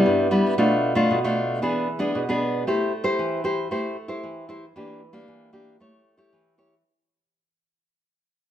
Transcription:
Already playing: G3 B3 E4
0.06 G2
0.31 G3 B3 E4
0.58 B2 A3 D4 F4
0.95 A3 D4 F4
1.11 B2
1.24 A3 D4 F4
1.62 E3 B3 D4 G#4
1.99 B3 D4 G#4
2.15 B2
2.29 B3 D4 G#4
2.67 A3 E4 G4 C5
3.04 E4 G4 C5
3.19 E3
3.44 E4 G4 C5
3.71 A3 E4 G4 C5
4.08 E4 G4 C5
4.23 E3
4.49 E4 G4 C5
4.76 E3 A#3 D4 G4
5.13 A#3 D4 G4
5.28 E3
5.53 A#3 D4 G4
5.80 A3 E4 G4 C#5
6.17 E4 G4 C#5
6.33 E3
6.58 E4 G4 C#5

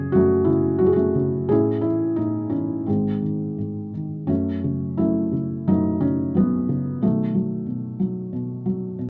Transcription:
Already playing: F#2 C#3 F#3 A3 C#4 G#4
0.12 F#2 A3 C#4 F#4
0.44 C#3 E4
0.79 F#2 F#4
0.86 G#4
0.93 A3 C#4 F#4
1.15 C#3
1.49 A2 C#4 E4 G#4
1.81 E3 E4
2.16 A2 D#4
2.50 E3 C#4
2.87 G#2 D#3 G#3 C4
3.22 D#3
3.58 G#2
3.94 D#3
4.27 F#2 F#3 A3 C#4
4.64 C#3
4.97 F#3 A3 C#4 E4
5.32 C#3
5.67 F#2 F#3 A3 D#4
6.00 C#3 C#4
6.35 F#3 B3
6.69 C#3
7.02 B2 D#3 F#3 A3
7.34 F#3
7.66 B2
8.00 F#3
8.33 B2
8.66 F#3
8.99 B2

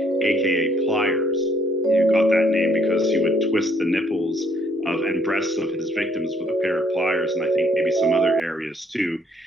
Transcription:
Already playing: C#4 C#5
0.03 F#4
0.11 B4
0.19 F#4 G#4
0.23 A#4
0.35 C#4 B4
0.52 F#4
0.70 G#4 A#4
0.85 F#4
1.02 A#4
1.18 G#4
1.34 F#4
1.51 A#4
1.66 F#4
1.84 A3 C#5
1.99 E4
2.17 G#4
2.34 E4 D#5
2.47 G#4 C#5
2.60 B4
2.68 F#4
2.73 G#4
2.85 E4 A4
2.97 F#4
3.02 G#4
3.10 G#4
3.19 E4
3.23 F#4
3.35 C#4 E4
3.54 D#4
3.72 G#4
3.90 D#4
4.07 G#4
4.23 F#4
4.41 D#4 A#4
4.58 G#4
4.75 D#4
4.93 E4 F#4 G#4 B4
5.96 D#5
6.46 F#4 A4 C#5
6.94 B4
7.45 F#4 A4 C#5
7.96 E4 F#4 G#4 E5

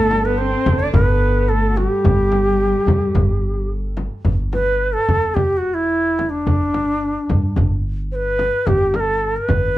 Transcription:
Already playing: G1 A3 A4 C5 D5 E5
0.06 A4
0.11 A4, tombak tek, frame drum
0.22 B3 A4 B4
0.38 C4 C5
0.66 G1, frame drum, tombak dum
0.79 D4 D5
0.87 C5
0.93 G1 B3 A#4 B4, frame drum, tombak dum
1.04 B4
1.36 tombak ka
1.49 A3 A4
1.70 F#4
1.77 G3 F#4 G4, tombak tek, frame drum
1.88 G4
2.04 G1, frame drum, tombak dum
2.19 tombak ka
2.32 tombak tek, frame drum
2.86 G2, tombak dum, frame drum
3.02 tombak ka
3.15 G1, tombak dum, frame drum
3.56 tombak ka
3.97 tombak tek, frame drum
4.25 G1, frame drum, tombak dum
4.53 B4, tombak tek, frame drum
4.81 tombak ka
4.93 A4
5.09 G1, frame drum, tombak dum
5.22 tombak ka
5.34 E1 G4, tombak dum, frame drum
5.57 F#4
5.74 E4
6.19 tombak tek, frame drum
6.30 D4
6.47 G1, frame drum, tombak dum
6.74 tombak tek, frame drum
7.02 tombak ka
7.29 G2, frame drum, tombak dum
7.44 tombak ka
7.56 G1, frame drum, tombak dum
8.12 B4 C5
8.39 tombak tek, frame drum
8.67 G1 G4, frame drum, tombak dum
8.94 A#4, tombak tek, frame drum
9.00 A4
9.22 tombak ka
9.37 B4
9.49 G1, frame drum, tombak dum
9.63 tombak ka

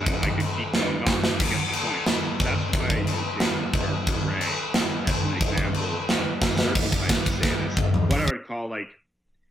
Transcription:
0.06 kick, china
0.23 kick
0.40 china
0.74 snare
1.07 kick, snare
1.24 snare
1.40 kick, china, crash
1.73 china
2.06 snare, china
2.40 kick, china
2.73 kick, china
2.90 kick
3.07 china
3.40 snare, china
3.74 kick, china
4.07 kick, china
4.41 china
4.74 snare, china
5.07 kick, china
5.41 kick, china
5.58 kick
5.74 china
6.09 snare
6.42 kick, snare
6.59 snare
6.75 kick, crash
6.92 kick, ride
7.09 kick, snare, ride
7.26 kick, ride
7.43 kick, snare
7.77 kick, mid tom
7.94 floor tom
8.11 kick, open hi-hat

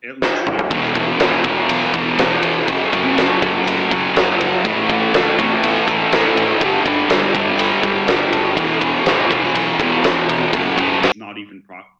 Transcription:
0.22 snare
0.47 mid tom
0.59 floor tom
0.70 E1 E2 B2 E3, kick, ride
0.95 E1 E3, kick, ride
0.99 B2
1.19 G#1 E2 B2 E3, snare, ride
1.44 E1 B2 E3, kick, ride
1.69 B1, ride
1.94 E1 B2 E3, kick, ride
2.18 E1 E2 B2 E3, snare, ride
2.43 E1, ride
2.67 F#1 F#2 C#3 F#3, kick, ride
2.92 F#1 C#3 F#3, kick, ride
3.16 F#1 F#2 C#3 F#3, snare, ride
3.41 F#1 C#3 F#3, kick, ride
3.66 F#1, ride
3.90 F#1 C#3 F#3, kick, ride
4.15 F#1 F#2 C#3 F#3, snare, ride
4.40 F#1, ride
4.64 A1 A2 E3 A3, kick, ride
4.89 A1 E3 A3, kick, ride
5.14 C#2 A2 E3 A3, snare, ride
5.38 A1 E3 A3, kick, ride
5.63 E2, ride
5.87 A1 E3 A3, kick, ride
6.12 A1 A2 E3 A3, snare, ride
6.36 A1, ride
6.61 G1 G2 D3 G3, kick, ride
6.85 G1 D3 G3, kick, ride
7.10 G1 G2 D3 G3, snare, ride
7.34 G1 D3 G3, kick, ride
7.58 G1, ride
7.83 G1 D3 G3, kick, ride
8.07 G1 G2 D3 G3, snare, ride
8.32 F#1, ride
8.56 E1 E2 B2 E3, kick, ride
8.80 E1 B2 E3, kick, ride
9.05 G#1 E2 B2 E3, snare, ride
9.29 E1 B2 E3, kick, ride
9.55 B1, ride
9.79 E1 B2 E3, kick, ride
10.03 E1 E2 B2 E3, snare, ride
10.29 E1, ride
10.53 F#1 F#2 C#3 F#3, kick, ride
10.76 F#1 C#3 F#3, kick, ride
11.01 F#1 F#2 C#3 F#3, snare, ride

